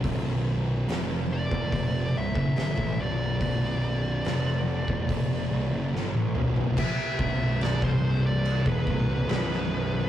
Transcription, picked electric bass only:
0.04 0.84 B0 medium
0.89 1.48 F1 loud
1.51 1.71 E1 loud
1.72 2.11 F1 medium
2.16 2.35 C1 medium
2.36 2.55 F#1 medium
2.56 2.76 G1 loud
2.78 2.98 A1 medium
2.98 3.38 B0 loud
3.40 4.21 B0 medium
4.25 4.84 F1 medium
4.88 5.07 E1 loud
5.09 5.48 F1 medium
5.52 5.71 C1 loud
5.73 5.92 F#1 medium
5.93 6.13 G1 medium
6.14 6.33 A1 medium
6.36 6.74 B0 medium
7.19 7.78 B0 loud
7.82 8.62 C1 loud
8.66 8.85 E1 medium
8.86 9.26 C1 medium
9.28 10.09 B0 loud

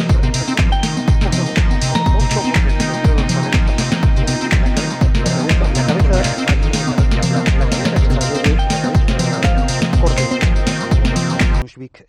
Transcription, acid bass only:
0.09 0.17 C3 medium
0.23 0.29 C3 loud
0.34 0.41 C3 medium
0.47 0.54 C4 medium
0.59 0.70 F3 loud
0.83 0.98 D#3 medium
0.97 1.00 C4 medium
1.08 1.15 C3 medium
1.21 1.30 C3 medium
1.32 1.47 C3 medium
1.46 1.52 G3 medium
1.57 1.72 F3 loud
1.70 1.76 C3 loud
1.81 1.93 C3 medium
2.06 2.14 C3 medium
2.20 2.26 C3 loud
2.31 2.38 C3 medium
2.44 2.50 C4 medium
2.55 2.66 F3 loud
2.80 2.95 D#3 medium
2.93 2.97 C4 medium
3.04 3.12 C3 medium
3.18 3.27 C3 medium
3.29 3.44 C3 medium
3.43 3.49 G3 medium
3.54 3.69 F3 loud
3.67 3.73 C3 loud
3.78 3.89 C3 medium
4.03 4.10 C3 medium
4.16 4.22 C3 loud
4.27 4.35 C3 medium
4.41 4.47 C4 medium
4.52 4.63 F3 loud
4.77 4.92 D#3 medium
4.90 4.94 C4 medium
5.01 5.09 C3 medium
5.15 5.24 C3 medium
5.26 5.41 C3 medium
5.39 5.45 G3 medium
5.50 5.65 F3 loud
5.64 5.70 C3 medium
5.75 5.86 C3 medium
6.00 6.07 C3 medium
6.13 6.19 C3 loud
6.24 6.32 C3 medium
6.38 6.44 C4 medium
6.49 6.53 C2 loud
6.62 6.68 D#3 medium
6.73 6.88 D#3 medium
6.87 6.90 C3 medium
6.98 7.05 C3 medium
7.11 7.21 C3 medium
7.23 7.37 C3 medium
7.36 7.42 G3 medium
7.47 7.62 F3 loud
7.61 7.67 C3 loud
7.72 7.83 C3 medium
7.96 8.04 C3 medium
8.10 8.16 C3 loud
8.21 8.28 C3 medium
8.34 8.40 C4 medium
8.45 8.57 F3 loud
8.70 8.85 D#3 medium
8.84 8.87 C4 medium
8.95 9.02 C3 medium
9.08 9.17 C3 medium
9.19 9.34 C3 medium
9.33 9.39 G3 medium
9.44 9.59 F3 loud
9.57 9.63 C3 loud
9.68 9.79 C3 medium
9.93 10.00 C3 medium
10.06 10.13 C3 loud
10.18 10.25 C3 medium
10.31 10.37 C4 medium
10.42 10.53 F3 loud
10.67 10.82 D#3 medium
10.80 10.84 C4 medium
10.91 10.99 C3 medium
11.05 11.14 C3 medium
11.16 11.31 C3 medium
11.29 11.35 G3 medium
11.40 11.55 F3 loud
11.54 11.60 C3 medium

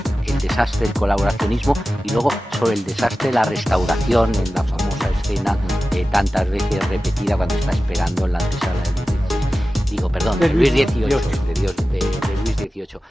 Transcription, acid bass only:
0.05 0.15 G#2 medium
0.17 0.21 F#2 medium
0.28 0.38 C#3 loud
0.51 0.57 G#3 medium
0.73 0.80 G#2 loud
0.85 0.91 F#3 medium
1.18 1.28 C#3 loud
1.30 1.36 A2 loud
1.41 1.47 G#3 medium
1.63 1.70 G#2 loud
1.75 1.81 F#3 medium
1.86 1.96 G#2 medium
1.98 2.01 F#2 medium
2.08 2.18 C#3 loud
2.31 2.37 G#3 medium
2.53 2.60 G#2 loud
2.65 2.71 F#3 medium
2.99 3.05 G#2 medium
3.10 3.14 G#2 medium
3.21 3.25 D#3 medium
3.44 3.50 D#3 loud
3.56 3.59 G#3 medium
3.66 3.80 G#2 loud
3.78 3.87 F#2 medium
4.01 4.07 C#3 medium
4.11 4.21 G#2 medium
4.34 4.40 G#2 medium
4.79 4.86 G#2 medium
4.91 4.97 C#3 medium
5.02 5.11 G#2 medium
5.14 5.19 G#2 medium
5.24 5.28 G#2 loud
5.36 5.42 B2 medium
5.47 5.60 G#2 loud
5.59 5.67 F#2 medium
5.81 5.87 C#3 medium
5.92 6.02 G#2 medium
6.14 6.21 G#2 medium
6.60 6.66 G#2 medium
6.71 6.77 C#3 medium
6.82 6.92 G#2 medium
6.94 7.00 G#2 medium
7.05 7.09 G#2 loud
7.17 7.22 B2 medium
7.27 7.41 G#2 loud
7.39 7.48 F#2 medium
7.62 7.67 C#3 medium
7.72 7.82 G#2 medium
7.95 8.01 G#2 medium
8.40 8.46 G#2 medium
8.52 8.58 C#3 medium
8.63 8.72 G#2 medium
8.74 8.80 G#2 medium
8.85 8.89 G#2 loud
8.97 9.03 B2 medium
9.08 9.21 G#2 loud
9.19 9.28 F#2 medium
9.42 9.48 C#3 medium
9.53 9.63 G#2 medium
9.75 9.82 G#2 medium
10.20 10.27 F#2 loud
10.32 10.44 F#3 medium
10.43 10.49 G#2 medium
10.65 10.79 D#3 loud
10.77 10.86 G#3 medium
10.88 11.01 G#2 loud
11.00 11.09 F#2 medium
11.22 11.28 C#3 medium
11.33 11.43 G#2 medium
11.56 11.62 G#2 medium
12.01 12.07 G#2 medium
12.13 12.19 C#3 medium
12.23 12.33 G#2 medium
12.35 12.41 G#2 medium
12.46 12.50 G#2 loud
12.58 12.64 B2 medium

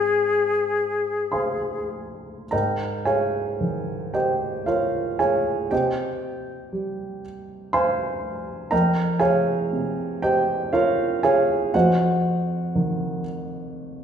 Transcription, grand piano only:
0.00 2.44 G#2 soft
0.00 2.45 G#3 soft
0.00 2.46 C4 soft
0.00 2.47 G4 soft
0.00 2.48 A#4 soft
1.32 2.48 C5 soft
1.32 2.48 F5 soft
1.32 2.48 G#5 soft
1.32 2.52 C6 soft
2.51 5.67 G#2 soft
2.51 3.03 A#4 soft
2.51 3.03 D#5 soft
2.51 3.03 G5 soft
2.51 3.06 A#5 medium
3.05 4.11 G#4 soft
3.05 4.11 C#5 soft
3.05 4.11 F5 soft
3.05 4.14 G#5 medium
3.61 5.71 D#3 soft
4.14 4.64 G4 soft
4.14 4.64 C5 soft
4.14 4.64 D#5 soft
4.14 4.67 G5 medium
4.66 5.16 F4 soft
4.66 5.16 A#4 soft
4.66 5.16 C#5 soft
4.66 5.19 F5 medium
5.19 5.68 G#4 soft
5.19 5.68 C#5 soft
5.19 5.68 F5 soft
5.19 5.71 G#5 medium
5.71 8.68 C3 soft
5.71 7.19 G4 soft
5.71 7.19 C5 soft
5.71 7.20 D#5 soft
5.71 7.23 G5 medium
6.72 8.72 G3 soft
7.73 8.68 C5 medium
7.73 8.68 F5 medium
7.73 8.68 G#5 medium
7.73 8.72 C6 medium
8.71 11.70 F2 soft
8.71 9.18 A#4 medium
8.71 9.17 D#5 soft
8.71 9.18 G5 soft
8.71 9.21 A#5 medium
9.20 10.18 G#4 medium
9.20 10.19 C#5 medium
9.20 10.19 F5 medium
9.20 10.22 G#5 medium
9.73 11.74 C3 soft
10.22 10.70 G4 soft
10.22 10.70 C5 medium
10.22 10.70 D#5 medium
10.22 10.73 G5 medium
10.73 11.20 F4 medium
10.73 11.20 A#4 medium
10.73 11.20 C#5 medium
10.73 11.22 F5 medium
11.23 11.71 G#4 medium
11.23 11.71 C#5 medium
11.23 11.70 F5 medium
11.23 11.73 G#5 medium
11.74 14.04 F2 soft
11.74 13.20 F#4 medium
11.74 13.21 C5 soft
11.74 13.21 D#5 soft
11.74 13.24 F#5 medium
12.75 14.04 D#3 soft

